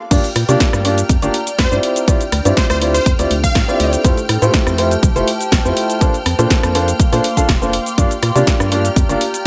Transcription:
0.11 fm bass G2, upright piano A#3 D4 F4 G4 D5, ambient pad G4, string machine G5 F6, kick, closed hi-hat, crash, shaker
0.24 closed hi-hat, shaker
0.36 fm bass A#2, cross-stick, open hi-hat
0.48 fm bass C3, upright piano A#3 D4 F4 G4 D5, closed hi-hat, shaker
0.60 kick, snare, closed hi-hat, shaker
0.73 fm bass G2, ambient pad D5, cross-stick, shaker
0.85 upright piano A#3 D4 F4 G4 D5, ambient pad A#5, open hi-hat
0.98 closed hi-hat, shaker
1.09 fm bass F2, kick, closed hi-hat, shaker
1.22 fm bass G1, upright piano A#3 D4 F4 G4 D5, closed hi-hat, shaker
1.34 open hi-hat
1.47 closed hi-hat, shaker
1.58 fm bass F2, digital synth lead C5, kick, snare, closed hi-hat, shaker
1.72 fm bass G2, upright piano C4 E4 F4 G4 D5, shaker
1.83 ambient pad D4, open hi-hat
1.96 closed hi-hat, shaker
2.08 upright piano C4 E4 F4 G4 D5, kick, closed hi-hat, shaker
2.21 closed hi-hat, shaker
2.32 fm bass D2, cross-stick, open hi-hat
2.45 fm bass G2, upright piano C4 E4 F4 G4 D5, closed hi-hat, shaker
2.53 ambient pad A4
2.57 digital synth lead C5, kick, snare, closed hi-hat, shaker
2.70 fm bass D2, digital synth lead C5, cross-stick, closed hi-hat, shaker
2.81 upright piano C4 E4 F4 G4 D5, open hi-hat
2.94 digital synth lead C5, closed hi-hat, shaker
3.06 fm bass F2, kick, closed hi-hat, shaker
3.19 fm bass D2, upright piano C4 E4 F4 G4 D5, open hi-hat, shaker
3.31 fm bass D2, open hi-hat
3.44 digital synth lead F5, kick, closed hi-hat, shaker
3.55 fm bass A2, kick, snare, closed hi-hat, shaker
3.68 upright piano C4 E4 F4 G4 D5, shaker
3.80 fm bass D2, open hi-hat
3.93 closed hi-hat, shaker
4.04 fm bass F2, upright piano A3 E4 F4 G4 C5, ambient pad G4, kick, closed hi-hat, shaker
4.17 closed hi-hat, shaker
4.29 fm bass A2, ambient pad A5, cross-stick, open hi-hat
4.42 fm bass A2, upright piano A3 E4 F4 G4 C5, closed hi-hat, shaker
4.48 ambient pad C5
4.54 kick, snare, closed hi-hat, shaker
4.67 fm bass F2, cross-stick, shaker
4.78 upright piano A3 E4 F4 G4 C5, open hi-hat
4.91 ambient pad G5, closed hi-hat, shaker
5.03 fm bass C2, kick, closed hi-hat, shaker
5.16 fm bass F1, upright piano A3 E4 F4 G4 C5, closed hi-hat, shaker
5.28 open hi-hat
5.41 closed hi-hat, shaker
5.52 fm bass C2, kick, snare, closed hi-hat, shaker
5.65 fm bass F2, upright piano A3 E4 F4 G4 C5, shaker
5.77 open hi-hat
5.90 closed hi-hat, shaker
6.01 upright piano A#3 D4 F4 A4 C5, ambient pad A#3, kick, closed hi-hat, shaker
6.14 closed hi-hat, shaker
6.26 fm bass F2, cross-stick, open hi-hat
6.39 fm bass A#2, upright piano A#3 D4 F4 A4 C5, closed hi-hat, shaker
6.49 ambient pad F5, kick, snare, closed hi-hat, shaker
6.63 fm bass F2, cross-stick, closed hi-hat, shaker
6.75 upright piano A#3 D4 F4 A4 C5, open hi-hat
6.80 ambient pad C6
6.88 ambient pad D6, closed hi-hat, shaker
7.00 kick, closed hi-hat, shaker
7.12 fm bass A#2, upright piano A#3 D4 F4 A4 C5, open hi-hat, shaker
7.24 open hi-hat
7.37 upright piano A#3 D4 F4 A4 F5, kick, closed hi-hat, shaker
7.49 fm bass F1, kick, snare, closed hi-hat, shaker
7.62 upright piano A#3 D4 F4 A4 C5, shaker
7.73 open hi-hat
7.86 closed hi-hat, shaker
7.98 fm bass G2, upright piano A#3 D4 F4 G4 D5, ambient pad G4, string machine G5 F6, kick, closed hi-hat, shaker
8.11 closed hi-hat, shaker
8.16 ambient pad D5
8.23 fm bass A#2, cross-stick, open hi-hat
8.35 fm bass C3, upright piano A#3 D4 F4 G4 D5, closed hi-hat, shaker
8.47 kick, snare, closed hi-hat, shaker
8.60 fm bass G2, cross-stick, shaker
8.72 upright piano A#3 D4 F4 G4 D5, ambient pad A#5, open hi-hat
8.85 closed hi-hat, shaker
8.96 fm bass F2, kick, closed hi-hat, shaker
9.09 fm bass G1, upright piano A#3 D4 F4 G4 D5, closed hi-hat, shaker
9.21 open hi-hat
9.34 closed hi-hat, shaker

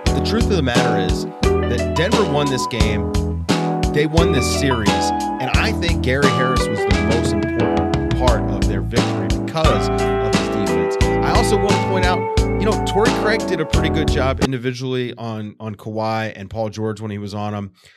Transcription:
0.06 fingered electric bass E2, tine electric piano G#3 B3 D4 F#4, kick, closed hi-hat
0.41 fingered electric bass E2, kick, closed hi-hat
0.75 clean electric guitar E3 B3 D4 G#4, fingered electric bass E3, tine electric piano G#3 B3 D4 F#4, snare, closed hi-hat
1.09 kick, closed hi-hat
1.42 fingered electric bass E2, tine electric piano G#3 B3 D4 F#4, clean electric guitar G4, kick, closed hi-hat
1.63 clean electric guitar D5
1.78 clean electric guitar E5, closed hi-hat
1.96 clean electric guitar B5
2.12 clean electric guitar E3 B3 D4 G#4 B5, tine electric piano G#3 B3 D4 F#4, snare, closed hi-hat
2.46 fingered electric bass B1, closed hi-hat
2.80 fingered electric bass E2, tine electric piano G#3 B3 D4 G#4, kick, closed hi-hat
3.14 fingered electric bass E2, kick, closed hi-hat
3.49 clean electric guitar E3 B3 D4 G#4, fingered electric bass E3, tine electric piano G#3 B3 D4 F#4, snare, closed hi-hat
3.83 kick, closed hi-hat
4.17 fingered electric bass E2, tine electric piano G#3 B3 D4 F#4, clean electric guitar G4, kick, closed hi-hat
4.37 clean electric guitar D5
4.51 clean electric guitar E5, closed hi-hat
4.71 clean electric guitar B5
4.86 clean electric guitar E3 B3 D4 G#4 G#5, tine electric piano G#3 B3 D4 E4, snare, closed hi-hat
5.20 fingered electric bass B1, closed hi-hat
5.54 fingered electric bass E2, tine electric piano G#3 B3 D4 E4, kick, closed hi-hat
5.88 fingered electric bass E2, kick, closed hi-hat
6.22 clean electric guitar E3 B3 D4 G#4 D5, fingered electric bass E3, tine electric piano G#3 B3 D4 F#4, snare, closed hi-hat
6.56 clean electric guitar B4, kick, closed hi-hat
6.78 clean electric guitar G4
6.91 fingered electric bass E2, tine electric piano G#3 B3 D4 G#4, clean electric guitar E4, kick, snare
7.10 snare
7.25 high tom
7.43 high tom
7.59 clean electric guitar E3 B3 D4 G#4, tine electric piano G#3 B3 D4 G#4, mid tom
7.77 mid tom
7.93 fingered electric bass C#2, floor tom
8.10 fingered electric bass B1, floor tom
8.27 fingered electric bass A1, tine electric piano G3 B3 C#4 E4, kick, closed hi-hat
8.62 fingered electric bass A1, kick, closed hi-hat
8.96 fingered electric bass A2, clean electric guitar E3 A3 C#4 G4, tine electric piano G3 B3 C#4 E4, snare, closed hi-hat
9.30 kick, closed hi-hat
9.64 fingered electric bass A1, tine electric piano G3 B3 C#4 F#5, clean electric guitar G4 E5, kick, closed hi-hat
9.98 clean electric guitar G4 E5, closed hi-hat
10.33 clean electric guitar E3 A3 C#4 G4 E5, tine electric piano G3 B3 C#4 E4, snare, closed hi-hat
10.67 fingered electric bass E2, clean electric guitar G4 B4, closed hi-hat
11.01 fingered electric bass A1, tine electric piano G3 B3 C#4 E4, clean electric guitar G4 B4, kick, closed hi-hat
11.35 fingered electric bass A1, clean electric guitar G4 B4, kick, closed hi-hat
11.69 fingered electric bass A2, clean electric guitar E3 A3 C#4 G4 A4, tine electric piano G3 B3 C#4 G4, snare, closed hi-hat
12.03 kick, closed hi-hat
12.37 fingered electric bass A1, tine electric piano G3 B3 C#4 G4, kick, closed hi-hat
12.72 tine electric piano F#5, closed hi-hat
13.05 clean electric guitar E3 A3 C#4 G4, tine electric piano G3 B3 C#4 E4 E5, snare, closed hi-hat
13.23 tine electric piano D5
13.39 fingered electric bass F1, tine electric piano C#5, closed hi-hat
13.73 fingered electric bass E1, tine electric piano G#3 B3 D4 F#4, kick, closed hi-hat
14.08 fingered electric bass E1, kick, closed hi-hat
14.41 fingered electric bass E2, clean electric guitar E3, tine electric piano G#3 B3 D4 G#4, closed hi-hat

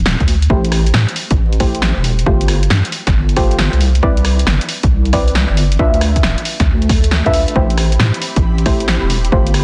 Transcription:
Already playing: wobble bass D1
0.06 snare
0.20 wobble bass D2, kick, closed hi-hat
0.28 open hi-hat
0.42 closed hi-hat
0.50 wobble bass A1, synth stab A3 E4 G4 C5, kick
0.65 closed hi-hat
0.72 cross-stick, open hi-hat
0.86 closed hi-hat
0.94 wobble bass A2, snare
1.09 closed hi-hat
1.16 open hi-hat
1.31 wobble bass A1, kick, closed hi-hat
1.53 closed hi-hat
1.60 synth stab A3 E4 G4 C5, kick, cross-stick, open hi-hat
1.75 closed hi-hat
1.82 snare
1.97 wobble bass E1
2.04 open hi-hat
2.19 closed hi-hat
2.26 wobble bass G1, synth stab A3 F4 G4 C5, kick
2.41 closed hi-hat
2.48 cross-stick, open hi-hat
2.63 closed hi-hat
2.70 wobble bass G2, snare
2.85 closed hi-hat
2.92 open hi-hat
3.07 wobble bass G1, kick, snare, closed hi-hat
3.29 closed hi-hat
3.37 synth stab A3 F4 G4 C5, kick, cross-stick, open hi-hat
3.51 closed hi-hat
3.59 snare
3.73 wobble bass C2, closed hi-hat
3.81 open hi-hat
3.95 closed hi-hat
4.02 wobble bass C2, synth stab C4 E4 B4 D5, kick
4.17 closed hi-hat
4.25 cross-stick, open hi-hat
4.39 closed hi-hat
4.47 wobble bass G1, snare
4.61 closed hi-hat
4.69 open hi-hat
4.83 wobble bass C2, kick, closed hi-hat
5.05 closed hi-hat
5.13 synth stab C4 E4 B4 D5, kick, cross-stick, open hi-hat
5.28 closed hi-hat
5.35 snare
5.49 wobble bass G1
5.57 open hi-hat
5.72 closed hi-hat
5.79 wobble bass D2, synth stab D4 F4 B4 E5, kick
5.94 closed hi-hat
6.01 cross-stick, open hi-hat
6.16 kick, closed hi-hat
6.23 wobble bass D1, snare
6.38 closed hi-hat
6.45 open hi-hat
6.60 wobble bass D2, kick, snare, closed hi-hat
6.67 swell
6.82 closed hi-hat
6.89 kick, cross-stick, open hi-hat
7.04 closed hi-hat
7.11 snare
7.26 wobble bass G2, synth stab D4 F4 B4 E5, kick, closed hi-hat
7.33 wobble bass D2, open hi-hat
7.48 closed hi-hat
7.55 wobble bass A1, synth stab A3 E4 G4 C5, ambient pad C4 E4 G4 B5, kick
7.70 closed hi-hat
7.78 cross-stick, open hi-hat
7.92 closed hi-hat
7.99 wobble bass A2, snare
8.14 closed hi-hat
8.22 open hi-hat
8.36 wobble bass A1, kick, closed hi-hat
8.58 closed hi-hat
8.66 synth stab A3 E4 G4 C5, kick, cross-stick, open hi-hat
8.80 closed hi-hat
8.88 snare
9.02 wobble bass E1
9.10 open hi-hat
9.25 closed hi-hat
9.32 wobble bass G1, synth stab A3 F4 G4 C5, ambient pad D4 F4 A4 C5, kick
9.47 closed hi-hat
9.54 cross-stick, open hi-hat

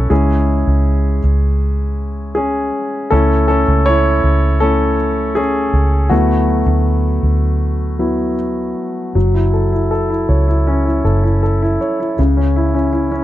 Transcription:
Already playing: grand piano C#4 E4 A4 C#5
0.10 fingered electric bass C#2, grand piano G#3 C#4 E4 G#4
0.67 fingered electric bass C#2
1.24 fingered electric bass C#2
2.35 grand piano C#4 G#4
3.10 fingered electric bass C#2, grand piano A3 C#4 E4 A4
3.48 grand piano C#4 A4
3.68 fingered electric bass C#2
3.86 grand piano E4 C#5
4.24 fingered electric bass C#2
4.60 grand piano A3 C#4 E4 A4
5.35 grand piano C#4 G#4
5.73 fingered electric bass C#2
6.09 fingered electric bass D2, grand piano F#3 A3 B3 E4 F#4
6.66 fingered electric bass D2
7.23 fingered electric bass D2
7.99 grand piano F#3 B3 E4
9.15 fingered electric bass F#1, grand piano F#3
9.34 grand piano E4
9.54 grand piano A4
9.72 grand piano E4
9.91 grand piano A4
10.10 grand piano E4
10.29 fingered electric bass C#2, grand piano C#5
10.48 grand piano E4
10.67 grand piano C#4
10.86 grand piano E4
11.04 fingered electric bass F#1, grand piano A4
11.24 grand piano E4
11.43 grand piano A4
11.62 grand piano E4
11.81 grand piano C#5
12.00 grand piano E4
12.19 fingered electric bass C#2, grand piano C#3
12.37 grand piano C#4
12.56 grand piano E4
12.74 grand piano C#4
12.93 grand piano E4
13.11 grand piano C#4

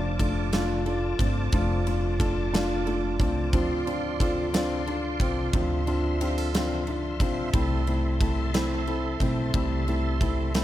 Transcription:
Already playing: upright bass F1, steel-string acoustic guitar F3 D4 A4, felt piano A3 D4 F4, tonewheel organ F4 D5 A5
0.19 felt piano A3 D4 F4, steel-string acoustic guitar A4, kick, ride
0.53 felt piano A3 D4 F4, steel-string acoustic guitar D4, snare, ride
0.86 felt piano D4 F4, steel-string acoustic guitar A4, ride
1.19 upright bass G1, felt piano A3 D4 F4, steel-string acoustic guitar C4, kick, ride
1.52 upright bass F1, steel-string acoustic guitar F3, felt piano A3 D4 F4, kick, ride
1.86 felt piano A3 D4 F4, steel-string acoustic guitar D4, ride
2.20 felt piano A3 D4 F4, steel-string acoustic guitar A4, kick, ride
2.53 felt piano A3 D4 F4, steel-string acoustic guitar D4, snare, ride
2.86 felt piano A3 D4 F4, steel-string acoustic guitar A4, ride
3.19 upright bass C2, felt piano A3 D4 F4, steel-string acoustic guitar C4, kick, ride
3.53 upright bass D2, steel-string acoustic guitar F3, felt piano C4 D4 F4, tonewheel organ C6, kick, ride
3.86 felt piano C4 D4 F4, steel-string acoustic guitar D4, ride
4.19 felt piano C4 D4 F4, steel-string acoustic guitar A4, kick, ride
4.53 felt piano C4 D4 F4, steel-string acoustic guitar D4, snare, ride
4.86 felt piano D4 F4, steel-string acoustic guitar A4, ride
5.20 upright bass C2, steel-string acoustic guitar C4, felt piano C4 D4 F4, kick, ride
5.53 upright bass D2, steel-string acoustic guitar F3, felt piano C4 D4 F4, tonewheel organ E5, kick, ride
5.87 felt piano C4 D4 F4, steel-string acoustic guitar D4, ride
6.21 felt piano C4 D4 F4, steel-string acoustic guitar G4, ride
6.38 steel-string acoustic guitar A4
6.54 felt piano C4 D4 F4, steel-string acoustic guitar D4, snare, ride
6.87 felt piano D4 F4, steel-string acoustic guitar A4, ride
7.20 upright bass B1, steel-string acoustic guitar C4, felt piano C4 D4 F4, kick, ride
7.53 upright bass C2, steel-string acoustic guitar G3, felt piano A3 C4 E4, tonewheel organ A4 C6, kick, ride
7.87 felt piano A3 C4 E4, steel-string acoustic guitar E4, ride
8.21 felt piano A3 C4 E4, steel-string acoustic guitar A4, kick, ride
8.54 felt piano A3 C4 E4, steel-string acoustic guitar E4, snare, ride
8.87 felt piano C4 E4, steel-string acoustic guitar A4, ride
9.20 upright bass B1, felt piano A3 C4 E4, steel-string acoustic guitar C4, kick, ride
9.54 upright bass C2, steel-string acoustic guitar G3, felt piano A3 C4 E4, kick, ride
9.88 felt piano A3 C4 E4, steel-string acoustic guitar E4, ride
10.21 felt piano A3 C4 E4, steel-string acoustic guitar A4, kick, ride
10.54 felt piano A3 C4 E4, steel-string acoustic guitar E4, snare, ride

